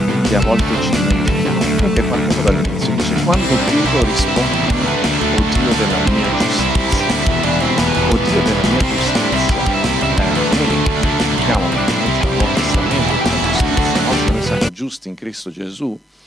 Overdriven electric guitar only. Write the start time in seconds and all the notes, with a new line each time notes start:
Already playing: B3 B4
0.40 A4
0.44 A3
0.74 C4 C5
0.92 D4 D5
1.26 A3 A4
3.34 C4 C5
3.60 D4 D5
3.86 E4 E5
4.02 G4 G5
4.28 E4 E5
4.53 E4 E5
4.68 D4 D5
4.84 B3 B4
5.01 A3 A4
6.06 C4 C5
6.33 D4 D5
6.59 E4 E5
7.01 G4 G5
7.12 E4 E5
7.44 D4 D5
7.61 C4 C5
7.78 B3 B4
8.81 C4 C5
9.06 D4 D5
9.34 E4 E5
9.51 G4 G5
9.74 E4 E5
10.03 E4 E5
10.20 D4 D5
10.36 B3 B4
10.51 A3 A4
11.53 C4 C5
11.76 D4 D5
12.01 E4 E5
12.21 G4 G5
12.47 E4 E5
12.55 C4 C5
12.62 D5
12.67 D4
12.86 E4 E5
13.21 G4 G5
13.29 E4 E5
13.55 F#4 F#5
14.11 G3 G4
14.46 B3 B4
14.63 D4 D5